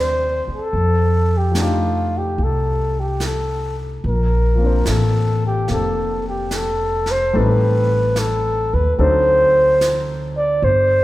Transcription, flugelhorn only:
0.00 0.47 C5 medium
0.55 1.39 A4 medium
1.38 1.64 G4 medium
1.62 2.19 F4 medium
2.17 2.45 G4 medium
2.43 3.01 A4 medium
3.00 3.23 G4 medium
3.26 3.76 A4 medium
4.07 4.91 A#4 medium
4.89 5.45 A4 medium
5.47 5.69 G4 medium
5.72 6.24 A4 medium
6.29 6.57 G4 medium
6.56 7.13 A4 medium
7.11 7.40 C5 medium
7.38 8.20 B4 medium
8.19 8.76 A4 medium
8.74 8.97 B4 medium
8.97 9.02 B4 medium
9.01 10.01 C5 medium
10.37 10.66 D5 medium
10.64 11.03 C5 medium

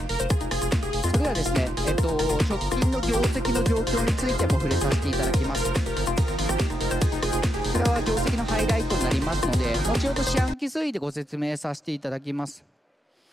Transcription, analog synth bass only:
0.09 0.17 F1 loud
0.20 0.27 F1 medium
0.41 0.48 F1 medium
0.51 0.59 F1 loud
0.62 0.69 F1 medium
0.83 0.90 F1 medium
0.93 1.01 F1 loud
1.04 1.11 F2 medium
1.25 1.32 F1 medium
1.35 1.43 F1 loud
1.46 1.53 F1 medium
1.67 1.74 F1 medium
1.77 1.84 F1 loud
1.88 1.95 G1 medium
2.09 2.16 F1 medium
2.19 2.26 F1 loud
2.29 2.37 F1 medium
2.50 2.58 F1 medium
2.61 2.68 G1 loud
2.71 2.79 F1 medium
2.92 3.00 G#1 medium
3.03 3.10 G#1 loud
3.13 3.21 G#1 loud
3.34 3.42 F1 medium
3.45 3.52 F1 loud
3.55 3.63 F1 medium
3.76 3.84 F1 medium
3.87 3.94 F1 loud
3.97 4.05 F1 medium
4.18 4.26 F1 medium
4.29 4.36 F1 loud
4.39 4.47 F2 loud
4.60 4.68 F1 medium
4.71 4.78 F2 loud
4.81 4.89 G1 loud
5.02 5.10 F2 medium
5.13 5.20 F1 loud
5.23 5.31 F1 medium
5.44 5.52 F1 medium
5.55 5.62 F1 loud
5.65 5.73 F1 medium
5.86 5.94 F1 medium
5.97 6.04 G1 loud
6.07 6.15 F1 medium
6.28 6.36 G#1 medium
6.39 6.46 G#1 loud
6.49 6.57 G#1 medium
6.70 6.78 F1 medium
6.81 6.88 F1 loud
6.91 6.98 F1 medium
7.12 7.19 F1 medium
7.22 7.30 F1 loud
7.33 7.40 F1 medium
7.54 7.61 F1 medium
7.64 7.72 F1 loud
7.75 7.82 F2 loud
7.96 8.03 F1 medium
8.06 8.14 F1 loud
8.17 8.24 F1 medium
8.38 8.45 F1 medium
8.48 8.56 F1 loud
8.59 8.66 G1 medium
8.80 8.87 F1 medium
8.90 8.98 F1 loud
9.01 9.08 F1 loud
9.22 9.29 F1 medium
9.32 9.40 G1 loud
9.43 9.50 F1 medium
9.64 9.71 G#1 medium
9.74 9.82 G#1 loud
9.85 9.92 G#1 loud
10.06 10.13 F1 medium
10.16 10.24 F1 loud
10.27 10.34 F1 medium
10.48 10.54 F1 medium

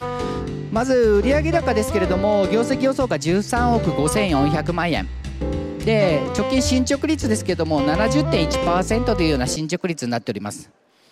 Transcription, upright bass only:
0.00 0.19 G1 medium
0.20 0.47 A1 medium
0.47 0.75 G1 medium
0.76 0.91 B1 medium
0.92 muted upright bass stroke soft
1.03 1.31 C2 medium
1.31 1.59 D2 medium
1.59 1.87 E2 medium
1.88 2.15 F2 medium
2.15 2.43 G2 medium
2.44 2.71 A2 medium
2.72 2.99 B2 medium
3.00 3.27 C3 medium
3.28 3.56 C2 medium
3.56 3.83 D2 medium
3.84 4.11 B1 medium
4.11 4.27 C2 medium
4.29 muted upright bass stroke soft
4.40 4.67 G1 medium
4.68 4.95 A1 medium
4.96 5.24 B1 medium
5.25 5.52 C2 medium
5.52 5.80 E2 medium
5.81 6.08 D2 medium
6.08 6.36 F2 medium
6.37 6.64 G2 medium
6.65 6.92 E2 medium
6.92 7.20 F2 medium
7.21 7.48 G2 medium
7.49 7.76 F2 medium
7.77 8.05 E2 medium
8.06 8.33 D2 medium
8.33 8.61 C2 medium
8.62 8.89 A1 medium
8.90 9.17 G1 medium
9.17 9.45 C2 medium
9.45 9.56 B1 medium

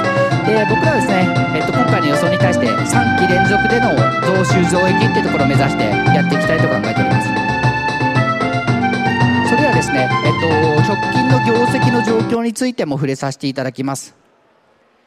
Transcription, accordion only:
0.03 0.28 C#5 medium
0.30 0.43 F5 medium
0.44 0.56 G5 medium
0.55 1.05 A5 medium
1.08 1.76 F5 medium
1.73 2.14 E5 medium
2.14 2.62 D5 medium
2.66 2.79 E5 medium
2.78 2.91 F5 medium
2.93 3.93 G5 medium
3.98 4.22 E5 medium
4.23 4.50 C5 medium
4.50 4.62 F5 medium
4.64 4.70 G5 medium
4.76 5.24 A5 medium
5.27 5.89 F5 medium
5.92 6.29 G5 medium
6.33 6.78 D#5 medium
6.82 6.97 F5 medium
6.82 6.85 G5 medium
6.97 7.11 G5 medium
7.11 8.19 A5 medium
8.15 8.42 E5 medium
8.42 8.78 F5 medium
8.82 9.08 G5 medium
9.06 9.47 A#5 medium
9.47 9.83 A5 loud
9.87 10.11 G5 medium
10.11 10.38 C6 loud
10.39 10.50 A#5 medium
10.50 12.04 A5 medium

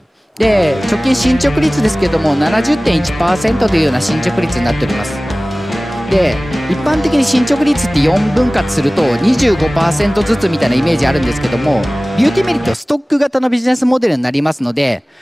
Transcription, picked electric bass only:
0.43 0.81 G1 medium
0.84 1.22 A#1 medium
1.25 1.43 F2 medium
1.45 1.83 D2 medium
1.86 2.04 G1 medium
2.06 2.43 G1 medium
2.48 2.84 A#1 loud
2.88 3.06 F2 medium
3.08 3.45 D2 loud
3.48 3.66 G1 medium
3.68 4.06 G1 medium
4.08 4.46 A#1 loud
4.50 4.69 F2 medium
4.70 4.89 D2 loud
4.91 5.28 C2 loud
5.31 5.69 G1 medium
5.73 6.10 A#1 loud
6.13 6.32 F2 loud
6.33 6.52 D2 medium
6.55 6.92 C2 medium
6.94 7.32 G1 medium
7.36 7.73 A#1 medium
7.76 7.95 F2 medium
7.96 8.34 D2 loud
8.38 8.57 G1 medium
8.58 8.96 G1 medium
9.00 9.37 A#1 medium
9.40 9.58 F2 loud
9.60 9.98 D2 loud
10.01 10.20 G1 medium
10.22 10.59 G1 medium
10.64 11.01 A#1 loud
11.03 11.22 F2 loud
11.24 11.42 D2 medium
11.44 11.81 C2 medium
11.85 12.22 G1 medium
12.26 12.63 A#1 medium
12.66 12.74 F2 medium

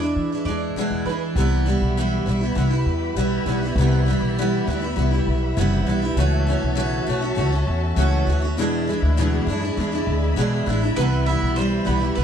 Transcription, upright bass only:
0.00 0.12 E2 medium
0.16 0.41 E3 medium
0.45 0.70 E2 medium
0.76 muted upright bass stroke soft
0.90 1.03 E2 medium
1.06 1.30 E3 medium
1.36 1.73 C2 loud
1.81 2.18 B1 medium
2.26 2.51 B1 medium
2.56 2.81 C2 loud
2.86 3.11 E2 medium
3.16 3.40 B1 medium
3.46 3.71 B1 medium
3.76 4.13 C2 loud
4.21 4.58 B1 medium
4.67 4.91 D2 medium
4.96 5.21 C2 medium
5.27 5.51 B1 medium
5.57 5.81 F#1 loud
5.87 6.11 B1 medium
6.16 6.53 C#2 loud
6.62 6.99 B1 medium
7.07 7.31 B1 medium
7.37 7.61 C#2 medium
7.67 7.91 E2 loud
7.96 8.21 C#2 loud
8.27 8.57 D2 medium
8.57 8.94 E2 loud
9.02 9.39 D2 medium
9.46 9.71 F#2 loud
9.77 10.01 E2 medium
10.07 10.31 D2 loud
10.37 10.61 B1 loud
10.67 10.91 A1 medium
10.97 11.33 C2 loud
11.42 11.78 B1 medium
11.87 12.11 B1 medium
12.17 12.23 C2 medium

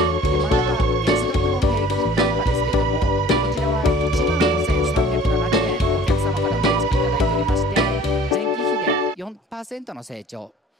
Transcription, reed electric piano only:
0.00 0.16 D4 medium
0.00 0.16 F#4 medium
0.00 0.17 A4 medium
0.00 0.17 C#5 medium
0.24 0.45 D4 medium
0.24 0.45 F#4 medium
0.24 0.45 A4 medium
0.24 0.46 B4 medium
0.51 0.72 D4 loud
0.51 0.72 F#4 loud
0.51 0.72 A4 loud
0.51 0.72 D5 loud
0.79 1.00 D4 medium
0.79 1.00 F#4 medium
0.79 1.01 A4 medium
0.79 1.01 B4 medium
1.08 1.28 D4 medium
1.08 1.28 F#4 medium
1.08 1.29 A4 medium
1.08 1.29 D5 medium
1.34 1.56 D4 medium
1.34 1.56 F#4 medium
1.34 1.56 A4 medium
1.34 1.56 D5 medium
1.63 1.84 D4 loud
1.63 1.84 G4 medium
1.63 1.84 B4 medium
1.63 1.84 D5 loud
1.90 2.12 D4 medium
1.90 2.12 G4 medium
1.90 2.12 B4 medium
1.90 2.12 D5 loud
2.19 2.40 D4 medium
2.19 2.40 G4 medium
2.19 2.40 B4 medium
2.19 2.41 D5 loud
2.46 2.68 D4 medium
2.46 2.68 G4 medium
2.46 2.68 B4 medium
2.46 2.68 D5 loud
2.74 2.95 D4 loud
2.74 2.95 G4 loud
2.74 2.95 B4 loud
2.74 2.95 D5 loud
3.02 3.23 D4 medium
3.02 3.23 G4 medium
3.02 3.24 B4 medium
3.02 3.24 D5 medium
3.29 3.51 D4 medium
3.29 3.51 G4 medium
3.29 3.51 B4 medium
3.29 3.51 D5 medium
3.57 3.78 D4 medium
3.57 3.79 G4 medium
3.57 3.79 B4 medium
3.57 3.79 E5 medium
3.84 4.06 D4 loud
3.84 4.06 F#4 medium
3.84 4.06 A4 loud
3.84 4.06 D5 loud
4.13 4.35 D4 medium
4.13 4.35 F#4 medium
4.13 4.35 A4 medium
4.13 4.35 B4 loud
4.41 4.62 D4 medium
4.41 4.63 F#4 medium
4.41 4.63 A4 medium
4.41 4.63 D5 medium
4.69 4.90 D4 medium
4.69 4.90 F#4 medium
4.69 4.90 A4 medium
4.69 4.90 B4 loud
4.97 5.18 D4 loud
4.97 5.18 F#4 loud
4.97 5.18 A4 medium
4.97 5.18 E5 loud
5.25 5.46 D4 medium
5.25 5.47 F#4 medium
5.25 5.47 A4 medium
5.25 5.47 D5 medium
5.53 5.74 D4 medium
5.53 5.74 F#4 medium
5.53 5.74 A4 medium
5.53 5.75 C#5 medium
5.81 6.02 D4 medium
5.81 6.02 F#4 medium
5.81 6.02 A4 medium
5.81 6.02 E5 loud
6.10 6.30 D4 loud
6.10 6.30 G4 loud
6.10 6.30 B4 loud
6.10 6.30 D5 loud
6.37 6.58 D4 medium
6.37 6.58 G4 medium
6.37 6.58 B4 medium
6.37 6.58 D5 loud
6.65 6.86 D4 medium
6.65 6.86 G4 medium
6.65 6.86 B4 medium
6.65 6.86 D5 medium
6.93 7.14 D4 medium
6.93 7.14 G4 medium
6.93 7.14 B4 medium
6.93 7.15 C#5 loud
7.20 7.41 D4 loud
7.20 7.41 G4 medium
7.20 7.41 B4 loud
7.20 7.42 E5 loud
7.49 7.69 D4 medium
7.49 7.70 G4 medium
7.49 7.70 B4 medium
7.49 7.70 D5 loud
7.76 7.97 D4 medium
7.76 7.97 G4 medium
7.76 7.97 B4 medium
7.76 7.98 E5 medium
8.04 8.25 D4 medium
8.04 8.25 G4 medium
8.04 8.25 B4 medium
8.04 8.25 D5 medium
8.31 8.52 D4 loud
8.31 8.52 F#4 medium
8.31 8.53 A4 loud
8.31 8.53 D5 loud
8.58 8.80 D4 medium
8.58 8.80 F#4 medium
8.58 8.80 A4 medium
8.58 8.80 D5 loud
8.87 9.08 D4 medium
8.87 9.08 F#4 medium
8.87 9.08 A4 medium
8.87 9.08 D5 loud

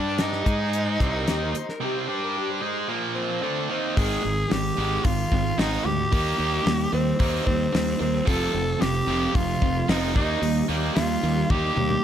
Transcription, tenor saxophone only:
0.00 0.23 D4 medium
0.21 2.09 D#4 medium
3.15 3.66 C4 medium
3.71 3.99 C4 medium
3.98 4.55 G#4 medium
4.53 5.06 G4 medium
5.05 5.60 F4 medium
5.59 5.87 D#4 medium
5.85 6.93 G4 loud
6.94 7.43 C4 medium
7.46 7.96 C4 loud
8.01 8.26 C4 medium
8.27 8.83 A4 loud
8.81 9.37 G4 loud
9.35 9.91 F4 loud
9.90 10.16 D#4 medium
10.16 10.66 D#4 medium
10.96 11.52 F4 medium
11.51 12.04 G4 loud

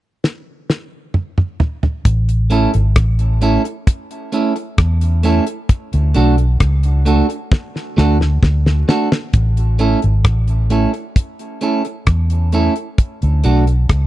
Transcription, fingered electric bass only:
2.06 2.65 A1 medium
2.75 2.94 G#1 medium
2.97 3.56 A1 medium
4.79 5.39 E2 medium
5.94 6.13 D2 medium
6.16 6.55 B1 medium
6.61 7.21 C#2 loud
7.98 8.37 D2 medium
8.43 8.83 D2 medium
9.34 9.94 A1 medium
10.04 10.23 G#1 medium
10.25 10.85 A1 medium
12.08 12.67 E2 medium
13.23 13.42 D2 medium
13.45 13.84 B1 medium
13.90 14.07 C#2 medium

